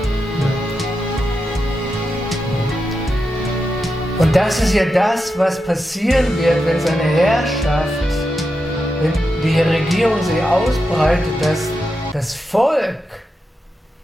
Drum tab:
CC |--------|--------|x-------|--------|
HH |xxxxxxxx|xxxx----|x-x-x-x-|x-x-x-x-|
TB |--x---x-|--x-----|--x---x-|--x---x-|
SD |--o---o-|--o-o---|--o---o-|--o---o-|
BD |o--oo---|o---o---|o---oo--|o---oo--|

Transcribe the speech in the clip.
Ja. Mhm. Und das ist ja das, was passieren wird, wenn seine Herrschaft, wenn die Regierung sich ausbreitet, dass, das Volk